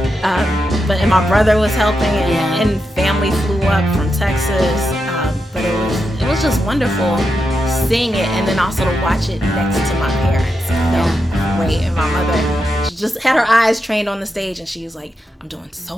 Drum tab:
CC |x---------------|----------------|----------------|----------------|
HH |--o-o-o-o-o-o-o-|o-o-o-o-o-o-o-o-|o-o-o-o-o-o-o-o-|o-o-o-o-o-o-o---|
SD |----o-------o---|----o-------o---|----o-------oo--|----o-------ooo-|
FT |----------------|----------------|----------------|---------------o|
BD |o-----o-o-------|o-----o-o-o-----|o-----o-o-------|o-----o-o-o-----|

CC |x---------------|
HH |o-o-o-o-o-o-o-o-|
SD |----o-------o---|
FT |----------------|
BD |o-----o-o-------|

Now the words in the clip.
Um, but and my brother was helping, and, Yeah. and family flew up from Texas. Um, but it was it was just wonderful seeing it, and then also to watch it next to my parents felt Yeah. great. And my mother just had her eyes trained on the stage, and she was like, "I'm doing so